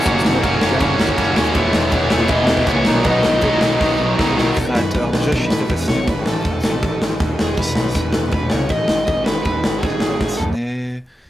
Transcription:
<<
  \new Staff \with { instrumentName = "Overdriven electric guitar" } { \time 4/4 \key b \major \tempo 4 = 159 fis''4 r2. | cis''4. cis''8 dis''4 cis''4 | dis''2. r8 ais'8 | \key b \mixolydian b'2 b'4. cis''8 |
b'8 a'2 r4 gis'8 | b'2 b'8 cis''8 dis''4 | dis''8 b'8 b'4 gis'4. a'8 | }
  \new Staff \with { instrumentName = "Distorted electric guitar" } { \time 4/4 \key b \major <fis ais cis' fis'>4 <fis ais cis' fis'>8 <fis ais cis' fis'>8 <fis ais cis' fis'>4 <fis ais cis' fis'>8 <fis ais cis' fis'>8 | <e gis b e'>4 <e gis b e'>8 <e gis b e'>8 <e gis b e'>4 <e gis b e'>8 <b, dis fis b dis'>8 | <b, dis fis b dis'>4 <b, dis fis b dis'>8 <b, dis fis b dis'>8 <b, dis fis b dis'>4 <b, dis fis b dis'>8 <b, dis fis b dis'>8 | \key b \mixolydian r1 |
r1 | r1 | r1 | }
  \new Staff \with { instrumentName = "Picked electric bass" } { \clef bass \time 4/4 \key b \major fis,,8 fis,,8 fis,,8 fis,,8 fis,,8 fis,,8 fis,,8 dis,8 | e,,8 e,,8 e,,8 e,,8 e,,8 e,,8 cis,8 b,,8 | b,,8 b,,8 b,,8 b,,8 b,,8 b,,8 b,,8 b,,8 | \key b \mixolydian b,,8 fis,8 b,,8 b,,8 b,,8 a,8 e,8 b,,8 |
a,,8 a,,8 e,,8 a,,8 a,,8 a,,8 dis,8 e,,8 | e,,8 b,,8 e,,8 e,,8 e,,8 cis,8 a,,8 gis,,8 | gis,,8 gis,,8 dis,8 gis,,8 gis,,8 gis,,8 gis,,8 fis,8 | }
  \new DrumStaff \with { instrumentName = "Drums" } \drummode { \time 4/4 <bd cymr>8 sn8 <bd cymr>8 sn8 <bd cymr>8 sn16 bd16 <bd cymr>8 sn8 | <bd cymr>8 sn8 <bd cymr>8 sn8 <bd cymr>8 sn16 bd16 <bd cymr>8 sn8 | <bd cymr>8 sn8 <bd cymr>8 sn8 <bd sn>4 <bd sn>8 sn8 | <cymc bd>8 sn8 <cymc bd>8 sn8 <cymc bd>8 sn8 <cymc bd>8 sn8 |
<cymc bd>8 sn8 <cymc bd>8 sn8 <cymc bd>8 sn8 <cymc bd>8 sn8 | <cymc bd>8 sn8 <cymc bd>8 sn8 <cymc bd>8 sn8 <cymc bd>8 sn8 | <cymc bd>8 sn8 <cymc bd>8 sn8 <cymc bd>8 sn8 <bd sn>8 tomfh8 | }
>>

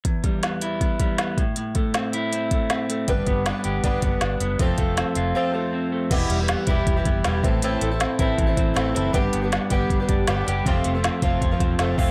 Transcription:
<<
  \new Staff \with { instrumentName = "Twelve-string acoustic guitar" } { \time 4/4 \key e \minor \tempo 4 = 158 r1 | r1 | <g b d' b'>4 <g b d' b'>4 <g b d' b'>8 <b d' b'>4. | <f a c' f' a'>2 <f a c' f' a'>8 <c' f' a'>4. |
<e, b, e g e' g'>8. <e g e' g'>8. <e g e' g'>8. <e g e' g'>8. <e g e' g'>8 <e c' e' a'>8 | <a, e c' e' a'>8. <c' e' a'>8. <e c' e' a'>8. <c' e' a'>8. <e c' e' a'>8 <e c' e' a'>8 | <g, d g b d' g'>8. <g b d' g'>8. <g b d' g'>8. <g b d' g'>8. <g b d' g'>8 <g b d' g'>8 | <f, c f a c' f'>8. <f a c' f'>8. <f a c' f'>8. <f a c' f'>8. <f a c' f'>8 <f a c' f'>8 | }
  \new Staff \with { instrumentName = "Clean electric guitar" } { \time 4/4 \key e \minor e,8 g8 b8 e'8 b8 g8 b8 a,8 | a,8 a8 c'8 e'8 c'8 a8 c'8 a8 | g,8 b8 d'8 g'8 d'8 b8 d'8 b8 | f,8 a8 c'8 f'8 c'8 a8 c'8 a8 |
e,8 g8 b8 e'8 e8 b8 g8 a,8 | a,8 a8 c'8 e'8 e8 c'8 a8 e'8 | g,8 b8 d'8 g'8 g8 d'8 b8 g'8 | f,8 a8 c'8 f'8 f8 c'8 a8 f'8 | }
  \new Staff \with { instrumentName = "Fingered electric bass" } { \clef bass \time 4/4 \key e \minor r1 | r1 | g,,8 g,,8. r16 g,,8 g,,8 fis,,8 g,,8 fis,,8 | f,,8 f,,8. r16 f,,8 r2 |
e,,8 e,,8. r16 e,,8 e,,8 fis,,8 e,,8 a,,8~ | a,,8 a,,8. r16 a,,8 a,,8 a,,8 a,,8 fis,,8 | g,,8 g,,8. r16 g,,8 g,,8 fis,,8 g,,8 fis,,8 | f,,8 f,,8. r16 f,,8 f,,8 e,,8 f,,8 f,,8 | }
  \new DrumStaff \with { instrumentName = "Drums" } \drummode { \time 4/4 <hh bd>8 <hh bd>8 <hh sn>8 hh8 <hh bd>8 <hh bd>8 <hh sn>8 <hh bd>8 | hh8 <hh bd>8 <hh sn>8 hh8 hh8 <hh bd>8 <hh sn>8 hh8 | <hh bd>8 <hh bd>8 <hh sn>8 hh8 <hh bd>8 <hh bd>8 <hh sn>8 hh8 | <hh bd>8 <hh bd>8 <hh sn>8 hh8 r4 r4 |
<cymc hh bd>8 hh8 <hh sn>8 <hh bd>8 <hh bd>8 <hh bd>8 <hh sn>8 <hh bd>8 | hh8 hh8 <hh sn>8 <hh bd>8 <hh bd>8 <hh bd>8 <hh sn>8 hh8 | <hh bd>8 hh8 <hh sn>8 <hh bd>8 <hh bd>8 <hh bd>8 <hh sn>8 hh8 | <hh bd>8 hh8 <hh sn>8 <hh bd>8 <hh bd>8 <hh bd sn>8 <hh sn>8 <hho bd>8 | }
>>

